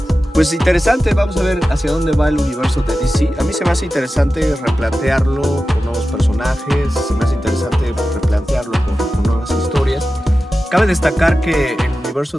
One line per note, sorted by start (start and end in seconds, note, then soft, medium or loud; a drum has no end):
0.00 0.83 E4 medium
0.00 0.83 G#4 medium
0.00 0.83 A4 medium
0.00 0.84 B4 medium
0.00 3.87 B4 medium
0.00 3.87 G#5 medium
0.00 5.90 E6 medium
0.09 0.28 F#1 loud
0.09 0.13 B4 medium
0.09 kick loud
0.09 closed hi-hat medium
0.09 shaker soft
0.24 closed hi-hat soft
0.35 0.45 C#2 loud
0.35 0.38 C#5 loud
0.35 open hi-hat loud
0.35 shaker medium
0.49 closed hi-hat soft
0.49 shaker medium
0.60 0.63 F#4 loud
0.60 kick loud
0.60 clap loud
0.60 closed hi-hat medium
0.60 shaker soft
0.74 0.91 F#1 medium
0.74 closed hi-hat soft
0.85 1.02 E4 medium
0.85 1.02 G#4 medium
0.85 1.02 A4 medium
0.85 0.89 B4 loud
0.85 1.03 B4 loud
0.85 open hi-hat loud
0.85 shaker medium
0.99 1.08 E1 loud
0.99 kick medium
0.99 shaker medium
1.11 1.16 B3 medium
1.11 kick loud
1.11 closed hi-hat medium
1.11 shaker soft
1.36 1.55 A1 medium
1.36 2.86 E4 medium
1.36 2.86 G#4 medium
1.36 2.87 A4 medium
1.36 1.42 B4 medium
1.36 2.87 B4 medium
1.36 open hi-hat loud
1.36 shaker medium
1.51 closed hi-hat soft
1.51 shaker medium
1.62 2.07 F#1 medium
1.62 1.70 A4 medium
1.62 kick loud
1.62 clap loud
1.62 closed hi-hat medium
1.62 shaker soft
1.76 closed hi-hat soft
1.87 1.91 B4 loud
1.87 open hi-hat loud
1.87 shaker loud
2.01 closed hi-hat soft
2.01 shaker medium
2.13 2.31 F#1 loud
2.13 2.16 B4 medium
2.13 kick loud
2.13 closed hi-hat medium
2.13 shaker soft
2.27 closed hi-hat soft
2.38 2.48 C#2 loud
2.38 2.41 C#5 loud
2.38 open hi-hat loud
2.38 shaker medium
2.53 closed hi-hat soft
2.53 shaker medium
2.64 2.67 F#4 loud
2.64 kick loud
2.64 clap loud
2.64 closed hi-hat medium
2.64 shaker soft
2.78 2.94 F#1 medium
2.78 closed hi-hat soft
2.89 3.12 E4 medium
2.89 3.12 G#4 medium
2.89 3.12 A4 medium
2.89 2.92 B4 loud
2.89 3.12 B4 medium
2.89 open hi-hat loud
2.89 shaker medium
3.03 3.11 E1 loud
3.03 shaker soft
3.14 3.20 B3 medium
3.14 3.31 E4 medium
3.14 3.31 G#4 medium
3.14 3.31 A4 medium
3.14 3.31 C#5 loud
3.14 kick loud
3.14 closed hi-hat medium
3.14 shaker soft
3.40 3.50 C#2 loud
3.40 3.51 E4 medium
3.40 3.51 G#4 medium
3.40 3.51 A4 medium
3.40 3.45 B4 medium
3.40 3.51 C#5 medium
3.40 open hi-hat loud
3.40 shaker medium
3.54 3.89 E4 medium
3.54 3.89 G#4 medium
3.54 3.90 A4 medium
3.54 3.90 B4 medium
3.54 closed hi-hat soft
3.54 shaker soft
3.65 3.73 A4 medium
3.65 kick loud
3.65 clap loud
3.65 closed hi-hat medium
3.65 shaker soft
3.80 closed hi-hat soft
3.91 8.19 C4 medium
3.91 3.94 B4 loud
3.91 8.19 G5 medium
3.91 open hi-hat loud
3.91 shaker medium
4.05 closed hi-hat soft
4.05 shaker soft
4.16 4.35 D2 loud
4.16 4.19 B4 medium
4.16 kick loud
4.16 closed hi-hat medium
4.16 shaker soft
4.30 closed hi-hat soft
4.42 4.51 A1 loud
4.42 4.45 C5 loud
4.42 open hi-hat loud
4.42 shaker medium
4.56 closed hi-hat soft
4.56 shaker medium
4.67 4.70 F4 loud
4.67 kick loud
4.67 clap loud
4.67 closed hi-hat medium
4.67 shaker soft
4.81 4.98 D2 medium
4.81 closed hi-hat soft
4.92 5.09 E4 medium
4.92 5.09 F4 medium
4.92 5.09 G4 medium
4.92 4.96 B4 medium
4.92 5.09 C5 loud
4.92 open hi-hat loud
4.92 shaker loud
5.07 5.14 C2 loud
5.07 kick medium
5.07 shaker soft
5.17 5.23 B3 medium
5.17 kick loud
5.17 closed hi-hat medium
5.17 shaker soft
5.42 5.62 F2 medium
5.42 6.93 E4 medium
5.42 6.93 F4 medium
5.42 6.93 G4 medium
5.42 5.48 B4 medium
5.42 6.94 B4 medium
5.42 open hi-hat loud
5.42 shaker medium
5.57 5.62 B4 medium
5.57 closed hi-hat soft
5.57 shaker soft
5.69 6.14 D2 medium
5.69 5.76 A4 medium
5.69 kick loud
5.69 clap loud
5.69 closed hi-hat medium
5.69 shaker soft
5.83 closed hi-hat soft
5.94 5.97 B4 loud
5.94 8.21 D6 medium
5.94 open hi-hat loud
5.94 shaker medium
6.08 closed hi-hat soft
6.08 shaker medium
6.20 6.38 D2 loud
6.20 6.23 B4 medium
6.20 kick loud
6.20 closed hi-hat medium
6.20 shaker soft
6.34 closed hi-hat soft
6.45 6.55 A1 loud
6.45 6.48 C5 loud
6.45 open hi-hat loud
6.45 shaker medium
6.59 closed hi-hat soft
6.59 shaker soft
6.71 6.74 F4 loud
6.71 kick loud
6.71 clap loud
6.71 closed hi-hat medium
6.71 shaker soft
6.85 7.01 D2 medium
6.85 closed hi-hat soft
6.95 7.18 E4 medium
6.95 7.19 F4 medium
6.95 7.19 G4 medium
6.95 6.99 B4 loud
6.95 7.19 C5 medium
6.95 open hi-hat loud
6.95 shaker medium
7.10 7.18 C2 loud
7.10 shaker soft
7.21 7.26 B3 medium
7.21 7.38 E4 loud
7.21 7.38 F4 medium
7.21 7.38 G4 medium
7.21 7.38 D5 loud
7.21 kick loud
7.21 closed hi-hat medium
7.21 shaker soft
7.46 7.65 F2 medium
7.46 7.95 E4 medium
7.46 7.95 F4 medium
7.46 7.95 G4 medium
7.46 7.52 B4 medium
7.46 7.95 C5 loud
7.46 open hi-hat loud
7.46 shaker medium
7.61 7.65 B4 medium
7.61 closed hi-hat soft
7.61 shaker soft
7.72 8.17 D2 medium
7.72 7.80 A4 medium
7.72 kick loud
7.72 clap loud
7.72 closed hi-hat medium
7.72 shaker soft
7.86 closed hi-hat soft
7.97 8.96 D#4 medium
7.97 8.97 E4 medium
7.97 8.97 F#4 medium
7.97 8.97 A#4 medium
7.97 8.01 B4 loud
7.97 open hi-hat loud
7.97 shaker medium
8.12 closed hi-hat medium
8.12 shaker soft
8.23 8.41 C#2 loud
8.23 12.14 B3 medium
8.23 8.26 B4 medium
8.23 12.14 F#5 medium
8.23 10.25 D#6 medium
8.23 kick loud
8.23 closed hi-hat medium
8.23 shaker soft
8.37 closed hi-hat soft
8.48 8.58 G#1 loud
8.48 8.52 C#5 loud
8.48 open hi-hat loud
8.48 shaker medium
8.62 closed hi-hat medium
8.62 shaker soft
8.73 8.77 F#4 loud
8.73 kick loud
8.73 clap loud
8.73 closed hi-hat medium
8.73 shaker soft
8.88 9.04 C#2 medium
8.88 closed hi-hat soft
8.99 9.16 D#4 medium
8.99 9.16 E4 medium
8.99 9.16 F#4 medium
8.99 9.02 B4 loud
8.99 9.16 B4 loud
8.99 open hi-hat loud
8.99 shaker medium
9.14 9.21 B1 loud
9.14 kick medium
9.14 shaker soft
9.25 9.30 B3 medium
9.25 kick loud
9.25 closed hi-hat medium
9.25 shaker soft
9.49 9.68 E2 medium
9.49 11.00 D#4 medium
9.49 11.00 E4 medium
9.49 11.00 F#4 medium
9.49 11.01 A#4 medium
9.49 9.55 B4 medium
9.49 open hi-hat loud
9.49 shaker medium
9.64 9.68 B4 medium
9.64 closed hi-hat soft
9.64 shaker medium
9.76 10.21 C#2 medium
9.76 9.83 G#4 medium
9.76 kick loud
9.76 clap loud
9.76 closed hi-hat medium
9.76 shaker soft
9.90 closed hi-hat soft
10.01 10.04 B4 loud
10.01 open hi-hat medium
10.01 shaker medium
10.15 closed hi-hat soft
10.15 shaker soft
10.27 10.45 C#2 loud
10.27 10.30 B4 medium
10.27 12.14 C#6 medium
10.27 kick loud
10.27 closed hi-hat medium
10.27 shaker soft
10.41 closed hi-hat soft
10.52 10.62 G#1 loud
10.52 10.55 C#5 loud
10.52 open hi-hat loud
10.52 shaker medium
10.66 closed hi-hat medium
10.66 shaker soft
10.77 10.80 F#4 loud
10.77 kick loud
10.77 clap loud
10.77 closed hi-hat medium
10.77 shaker soft
10.91 11.08 C#2 medium
10.91 closed hi-hat soft
11.02 11.25 D#4 medium
11.02 11.25 E4 medium
11.02 11.26 F#4 medium
11.02 11.06 B4 loud
11.02 11.26 B4 medium
11.02 open hi-hat loud
11.02 shaker medium
11.17 11.25 B1 loud
11.17 kick medium
11.17 closed hi-hat soft
11.17 shaker soft
11.28 11.33 B3 medium
11.28 11.44 D#4 medium
11.28 11.45 E4 medium
11.28 11.45 F#4 medium
11.28 11.45 C#5 loud
11.28 kick loud
11.28 closed hi-hat medium
11.28 shaker soft
11.42 closed hi-hat soft
11.53 11.63 G#1 loud
11.53 12.02 D#4 medium
11.53 12.02 E4 medium
11.53 12.02 F#4 medium
11.53 11.57 B4 medium
11.53 12.02 B4 loud
11.53 open hi-hat loud
11.53 shaker medium
11.68 closed hi-hat soft
11.68 shaker medium
11.79 11.87 B4 medium
11.79 kick loud
11.79 clap loud
11.79 closed hi-hat medium
11.79 shaker soft
11.93 closed hi-hat soft
12.04 12.14 D4 medium
12.04 12.14 E4 medium
12.04 12.14 A4 medium
12.04 12.09 B4 loud
12.04 12.14 B4 medium
12.04 open hi-hat loud
12.04 shaker medium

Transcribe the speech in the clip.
Pues interesante, vamos a ver hacia dónde va el universo de DC. A mí se me hace interesante replantearlo con nuevos personajes, se me hace interesante replantearlo con, nuevas historias. Cabe destacar que el universo